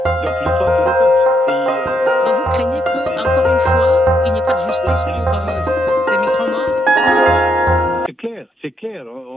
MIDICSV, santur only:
0, 0, Header, 1, 2, 480
1, 0, Start_track
1, 0, Tempo, 400267
1, 65, Time_signature, 3, 2, 24, 8
1, 9668, End_track
2, 0, Start_track
2, 0, Title_t, "Santur"
2, 0, Program_c, 0, 15
2, 0, Note_on_c, 0, 72, 69
2, 63, Note_on_c, 0, 77, 92
2, 316, Note_on_c, 0, 75, 80
2, 546, Note_off_c, 0, 72, 0
2, 551, Note_on_c, 0, 72, 76
2, 803, Note_on_c, 0, 70, 65
2, 1039, Note_off_c, 0, 72, 0
2, 1044, Note_on_c, 0, 72, 71
2, 1770, Note_off_c, 0, 77, 0
2, 1775, Note_on_c, 0, 77, 87
2, 2009, Note_off_c, 0, 75, 0
2, 2014, Note_on_c, 0, 75, 86
2, 2235, Note_off_c, 0, 72, 0
2, 2240, Note_on_c, 0, 72, 71
2, 2474, Note_off_c, 0, 70, 0
2, 2479, Note_on_c, 0, 70, 78
2, 2708, Note_off_c, 0, 72, 0
2, 2713, Note_on_c, 0, 72, 65
2, 3424, Note_off_c, 0, 77, 0
2, 3428, Note_on_c, 0, 77, 89
2, 3666, Note_off_c, 0, 75, 0
2, 3671, Note_on_c, 0, 75, 75
2, 3889, Note_off_c, 0, 72, 0
2, 3893, Note_on_c, 0, 72, 84
2, 4129, Note_off_c, 0, 70, 0
2, 4134, Note_on_c, 0, 70, 72
2, 4374, Note_off_c, 0, 72, 0
2, 4379, Note_on_c, 0, 72, 73
2, 5378, Note_off_c, 0, 77, 0
2, 5382, Note_on_c, 0, 77, 75
2, 5615, Note_off_c, 0, 75, 0
2, 5620, Note_on_c, 0, 75, 70
2, 5848, Note_off_c, 0, 77, 0
2, 5852, Note_on_c, 0, 77, 79
2, 6563, Note_off_c, 0, 75, 0
2, 6568, Note_on_c, 0, 75, 77
2, 6791, Note_off_c, 0, 72, 0
2, 6796, Note_on_c, 0, 72, 77
2, 7046, Note_off_c, 0, 72, 0
2, 7051, Note_on_c, 0, 72, 78
2, 7277, Note_off_c, 0, 70, 0
2, 7282, Note_on_c, 0, 70, 87
2, 7513, Note_off_c, 0, 72, 0
2, 7518, Note_on_c, 0, 72, 79
2, 8232, Note_on_c, 0, 80, 98
2, 8338, Note_on_c, 0, 56, 42
2, 8356, Note_on_c, 0, 82, 93
2, 8381, Note_on_c, 0, 58, 47
2, 8426, Note_on_c, 0, 60, 51
2, 8468, Note_off_c, 0, 80, 0
2, 8469, Note_on_c, 0, 63, 54
2, 8473, Note_on_c, 0, 80, 91
2, 8493, Note_on_c, 0, 65, 50
2, 8515, Note_off_c, 0, 77, 0
2, 8530, Note_on_c, 0, 68, 59
2, 8581, Note_off_c, 0, 70, 0
2, 8586, Note_on_c, 0, 70, 59
2, 8611, Note_off_c, 0, 72, 0
2, 8616, Note_on_c, 0, 72, 57
2, 8655, Note_off_c, 0, 75, 0
2, 8658, Note_off_c, 0, 56, 0
2, 8660, Note_on_c, 0, 75, 64
2, 8702, Note_on_c, 0, 77, 92
2, 9649, Note_off_c, 0, 77, 0
2, 9668, Note_off_c, 0, 58, 0
2, 9668, Note_off_c, 0, 60, 0
2, 9668, Note_off_c, 0, 63, 0
2, 9668, Note_off_c, 0, 65, 0
2, 9668, Note_off_c, 0, 68, 0
2, 9668, Note_off_c, 0, 70, 0
2, 9668, Note_off_c, 0, 72, 0
2, 9668, Note_off_c, 0, 75, 0
2, 9668, Note_off_c, 0, 80, 0
2, 9668, Note_off_c, 0, 82, 0
2, 9668, End_track
0, 0, End_of_file